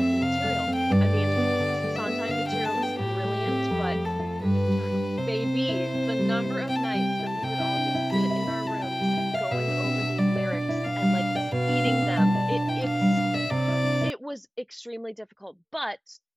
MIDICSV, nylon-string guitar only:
0, 0, Header, 1, 2, 480
1, 0, Start_track
1, 0, Key_signature, 0, "major"
1, 0, Tempo, 698487
1, 625, Time_signature, 3, 2, 24, 8
1, 2548, Tempo, 745342
1, 4948, Tempo, 687285
1, 6868, Tempo, 662252
1, 9707, End_track
2, 0, Start_track
2, 0, Title_t, "Nylon-string guitar"
2, 0, Program_c, 0, 24
2, 0, Note_on_c, 0, 41, 75
2, 0, Note_on_c, 0, 57, 53
2, 0, Note_on_c, 0, 60, 52
2, 83, Note_off_c, 0, 57, 0
2, 144, Note_on_c, 0, 48, 59
2, 241, Note_off_c, 0, 60, 0
2, 301, Note_on_c, 0, 57, 53
2, 400, Note_off_c, 0, 48, 0
2, 461, Note_on_c, 0, 60, 56
2, 559, Note_off_c, 0, 57, 0
2, 598, Note_off_c, 0, 41, 0
2, 619, Note_on_c, 0, 43, 76
2, 623, Note_off_c, 0, 60, 0
2, 778, Note_on_c, 0, 50, 50
2, 936, Note_on_c, 0, 59, 56
2, 1034, Note_off_c, 0, 50, 0
2, 1099, Note_on_c, 0, 50, 53
2, 1193, Note_off_c, 0, 59, 0
2, 1260, Note_on_c, 0, 57, 54
2, 1354, Note_off_c, 0, 50, 0
2, 1414, Note_on_c, 0, 59, 57
2, 1515, Note_off_c, 0, 57, 0
2, 1571, Note_on_c, 0, 50, 54
2, 1671, Note_off_c, 0, 59, 0
2, 1733, Note_on_c, 0, 57, 51
2, 1830, Note_off_c, 0, 50, 0
2, 1894, Note_on_c, 0, 59, 54
2, 1992, Note_off_c, 0, 57, 0
2, 2029, Note_off_c, 0, 43, 0
2, 2056, Note_on_c, 0, 45, 70
2, 2057, Note_off_c, 0, 59, 0
2, 2227, Note_on_c, 0, 57, 45
2, 2374, Note_off_c, 0, 57, 0
2, 2383, Note_on_c, 0, 57, 47
2, 2386, Note_on_c, 0, 60, 50
2, 2531, Note_off_c, 0, 57, 0
2, 2532, Note_off_c, 0, 45, 0
2, 2532, Note_off_c, 0, 60, 0
2, 2545, Note_on_c, 0, 41, 61
2, 2698, Note_on_c, 0, 57, 47
2, 2850, Note_off_c, 0, 57, 0
2, 2857, Note_on_c, 0, 57, 42
2, 2862, Note_on_c, 0, 65, 47
2, 2998, Note_off_c, 0, 41, 0
2, 2999, Note_off_c, 0, 57, 0
2, 3000, Note_off_c, 0, 65, 0
2, 3016, Note_on_c, 0, 43, 60
2, 3170, Note_on_c, 0, 55, 46
2, 3324, Note_off_c, 0, 55, 0
2, 3331, Note_on_c, 0, 55, 41
2, 3336, Note_on_c, 0, 62, 43
2, 3479, Note_off_c, 0, 55, 0
2, 3480, Note_off_c, 0, 62, 0
2, 3483, Note_off_c, 0, 43, 0
2, 3494, Note_on_c, 0, 48, 59
2, 3658, Note_on_c, 0, 60, 45
2, 3820, Note_on_c, 0, 64, 48
2, 3920, Note_off_c, 0, 60, 0
2, 3982, Note_on_c, 0, 60, 40
2, 4082, Note_off_c, 0, 64, 0
2, 4144, Note_on_c, 0, 55, 42
2, 4244, Note_off_c, 0, 60, 0
2, 4307, Note_on_c, 0, 64, 41
2, 4405, Note_off_c, 0, 55, 0
2, 4467, Note_on_c, 0, 60, 42
2, 4568, Note_off_c, 0, 64, 0
2, 4628, Note_on_c, 0, 55, 38
2, 4729, Note_off_c, 0, 60, 0
2, 4792, Note_on_c, 0, 64, 43
2, 4886, Note_off_c, 0, 55, 0
2, 4923, Note_off_c, 0, 48, 0
2, 4941, Note_on_c, 0, 48, 69
2, 4947, Note_off_c, 0, 64, 0
2, 5061, Note_on_c, 0, 64, 47
2, 5182, Note_on_c, 0, 62, 43
2, 5261, Note_off_c, 0, 64, 0
2, 5304, Note_on_c, 0, 64, 54
2, 5309, Note_off_c, 0, 62, 0
2, 5424, Note_on_c, 0, 55, 55
2, 5504, Note_off_c, 0, 64, 0
2, 5552, Note_on_c, 0, 76, 53
2, 5625, Note_off_c, 0, 55, 0
2, 5671, Note_off_c, 0, 76, 0
2, 5674, Note_on_c, 0, 64, 50
2, 5799, Note_on_c, 0, 65, 46
2, 5871, Note_off_c, 0, 64, 0
2, 5921, Note_off_c, 0, 65, 0
2, 5924, Note_on_c, 0, 64, 52
2, 6045, Note_on_c, 0, 55, 50
2, 6114, Note_off_c, 0, 64, 0
2, 6159, Note_on_c, 0, 64, 56
2, 6234, Note_off_c, 0, 55, 0
2, 6272, Note_off_c, 0, 64, 0
2, 6275, Note_on_c, 0, 76, 56
2, 6366, Note_off_c, 0, 48, 0
2, 6396, Note_off_c, 0, 76, 0
2, 6397, Note_on_c, 0, 47, 70
2, 6513, Note_on_c, 0, 62, 53
2, 6628, Note_on_c, 0, 60, 46
2, 6704, Note_off_c, 0, 62, 0
2, 6748, Note_on_c, 0, 62, 50
2, 6750, Note_off_c, 0, 60, 0
2, 6866, Note_on_c, 0, 55, 54
2, 6940, Note_off_c, 0, 62, 0
2, 6992, Note_on_c, 0, 74, 58
2, 7061, Note_off_c, 0, 55, 0
2, 7113, Note_on_c, 0, 62, 55
2, 7183, Note_off_c, 0, 74, 0
2, 7232, Note_on_c, 0, 64, 51
2, 7303, Note_off_c, 0, 62, 0
2, 7351, Note_off_c, 0, 64, 0
2, 7356, Note_on_c, 0, 62, 53
2, 7472, Note_on_c, 0, 55, 48
2, 7544, Note_off_c, 0, 62, 0
2, 7594, Note_on_c, 0, 62, 56
2, 7663, Note_off_c, 0, 55, 0
2, 7714, Note_on_c, 0, 74, 61
2, 7784, Note_off_c, 0, 62, 0
2, 7799, Note_off_c, 0, 47, 0
2, 7832, Note_off_c, 0, 74, 0
2, 7836, Note_on_c, 0, 47, 79
2, 7952, Note_on_c, 0, 62, 51
2, 8075, Note_on_c, 0, 60, 46
2, 8141, Note_off_c, 0, 62, 0
2, 8191, Note_off_c, 0, 60, 0
2, 8194, Note_on_c, 0, 62, 55
2, 8310, Note_on_c, 0, 55, 55
2, 8383, Note_off_c, 0, 62, 0
2, 8436, Note_on_c, 0, 74, 61
2, 8502, Note_off_c, 0, 55, 0
2, 8553, Note_on_c, 0, 62, 54
2, 8625, Note_off_c, 0, 74, 0
2, 8672, Note_on_c, 0, 64, 47
2, 8744, Note_off_c, 0, 62, 0
2, 8789, Note_on_c, 0, 62, 62
2, 8792, Note_off_c, 0, 64, 0
2, 8917, Note_on_c, 0, 55, 58
2, 8983, Note_off_c, 0, 62, 0
2, 9031, Note_on_c, 0, 62, 58
2, 9107, Note_off_c, 0, 55, 0
2, 9156, Note_on_c, 0, 74, 65
2, 9224, Note_off_c, 0, 62, 0
2, 9247, Note_off_c, 0, 47, 0
2, 9274, Note_off_c, 0, 74, 0
2, 9278, Note_on_c, 0, 48, 83
2, 9400, Note_on_c, 0, 64, 55
2, 9517, Note_on_c, 0, 62, 55
2, 9587, Note_off_c, 0, 64, 0
2, 9634, Note_off_c, 0, 62, 0
2, 9641, Note_on_c, 0, 64, 59
2, 9707, Note_off_c, 0, 48, 0
2, 9707, Note_off_c, 0, 64, 0
2, 9707, End_track
0, 0, End_of_file